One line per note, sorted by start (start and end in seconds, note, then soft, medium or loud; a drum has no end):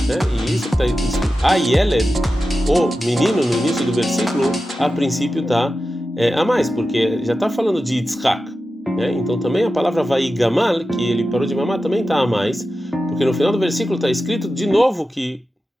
0.00 0.70 G#3 medium
0.00 0.70 C4 medium
0.00 0.70 C#4 medium
0.00 0.70 D#4 medium
0.11 closed hi-hat soft
0.11 shaker medium
0.21 kick loud
0.21 snare loud
0.21 clap loud
0.21 closed hi-hat medium
0.21 shaker medium
0.38 snare medium
0.38 shaker soft
0.47 0.59 A#2 medium
0.47 open hi-hat loud
0.47 shaker medium
0.62 snare medium
0.62 shaker medium
0.72 1.08 D#1 medium
0.72 1.09 F#3 medium
0.72 1.09 C#4 medium
0.72 1.09 D#4 medium
0.72 1.09 F4 loud
0.72 kick loud
0.72 closed hi-hat medium
0.72 shaker medium
0.88 closed hi-hat soft
0.88 closed hi-hat medium
0.88 shaker soft
0.98 open hi-hat medium
0.98 shaker medium
1.13 1.21 D#1 loud
1.13 1.24 F#3 medium
1.13 1.24 C#4 medium
1.13 1.24 D#4 medium
1.13 1.24 F4 medium
1.13 snare soft
1.13 closed hi-hat soft
1.13 shaker medium
1.23 kick medium
1.23 snare loud
1.23 clap loud
1.23 closed hi-hat medium
1.23 shaker medium
1.38 1.47 C#2 medium
1.38 snare soft
1.38 closed hi-hat soft
1.38 shaker soft
1.49 2.11 F#3 medium
1.49 2.11 C#4 medium
1.49 2.11 D#4 medium
1.49 2.11 F4 medium
1.49 open hi-hat loud
1.49 shaker medium
1.64 closed hi-hat medium
1.64 shaker medium
1.74 kick loud
1.74 closed hi-hat medium
1.74 shaker medium
1.90 closed hi-hat soft
1.90 shaker soft
2.00 2.12 A#1 medium
2.00 open hi-hat loud
2.00 shaker medium
2.15 2.72 D#1 medium
2.15 2.73 F#3 medium
2.15 2.73 C#4 medium
2.15 2.73 D#4 medium
2.15 2.73 F4 medium
2.15 closed hi-hat soft
2.15 shaker medium
2.25 kick medium
2.25 snare loud
2.25 clap loud
2.25 closed hi-hat medium
2.25 shaker medium
2.40 snare soft
2.40 shaker soft
2.50 open hi-hat loud
2.50 shaker medium
2.66 shaker medium
2.75 2.92 F#3 medium
2.75 2.92 A#3 medium
2.75 2.92 C4 medium
2.75 2.92 F4 medium
2.75 closed hi-hat medium
2.75 shaker medium
2.91 closed hi-hat medium
2.91 shaker soft
3.01 open hi-hat medium
3.01 shaker medium
3.16 3.37 F#3 loud
3.16 3.37 A#3 medium
3.16 3.37 C4 medium
3.16 3.37 F4 loud
3.16 closed hi-hat soft
3.16 shaker medium
3.26 snare loud
3.26 clap loud
3.26 closed hi-hat medium
3.26 shaker medium
3.42 open hi-hat medium
3.42 shaker soft
3.52 4.01 F#3 medium
3.52 4.01 A#3 medium
3.52 4.01 C4 medium
3.52 4.01 F4 medium
3.52 snare soft
3.52 open hi-hat loud
3.52 shaker medium
3.67 snare medium
3.67 closed hi-hat medium
3.67 shaker medium
3.77 snare loud
3.77 closed hi-hat medium
3.77 shaker medium
3.93 shaker soft
4.02 4.40 F#3 medium
4.02 4.40 A#3 medium
4.02 4.40 C4 medium
4.02 4.40 F#4 medium
4.02 open hi-hat loud
4.02 shaker medium
4.18 snare medium
4.18 shaker medium
4.28 clap loud
4.28 closed hi-hat medium
4.28 shaker medium
4.43 4.55 F#3 medium
4.43 4.54 A#3 medium
4.43 4.54 C4 medium
4.43 4.55 F4 medium
4.43 clap soft
4.43 shaker medium
4.43 shaker soft
4.54 open hi-hat loud
4.54 shaker medium
4.69 snare medium
4.69 closed hi-hat soft
4.69 shaker medium
4.79 6.55 F3 medium
4.79 6.55 C4 medium
4.79 6.55 C#4 medium
4.79 6.55 D#4 medium
6.57 8.84 G#3 medium
6.57 8.84 A#3 medium
6.57 8.84 C4 medium
6.57 8.84 C#4 medium
6.57 8.84 D#4 medium
8.86 10.87 F#3 medium
8.86 10.87 C#4 medium
8.86 10.87 D#4 medium
8.86 10.87 F4 medium
10.89 12.90 F#3 medium
10.89 12.90 G#3 medium
10.89 12.90 A#3 medium
10.89 12.90 C4 medium
10.89 12.90 F4 medium
12.93 14.68 F3 medium
12.93 14.68 C4 medium
12.93 14.68 C#4 medium
12.93 14.68 D#4 medium
14.71 14.82 G#3 medium
14.71 14.82 A#3 medium
14.71 14.82 C4 medium
14.71 14.82 C#4 medium
14.71 14.82 D#4 medium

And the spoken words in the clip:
né? E isso que está escrito, a Yeled, o menino no início do versículo, a princípio está é, a mais, porque já está falando de Yitzhak, né? Então também a palavra vai Gamal, que ele parou de mamar, também está a mais, porque no final do versículo está escrito de novo que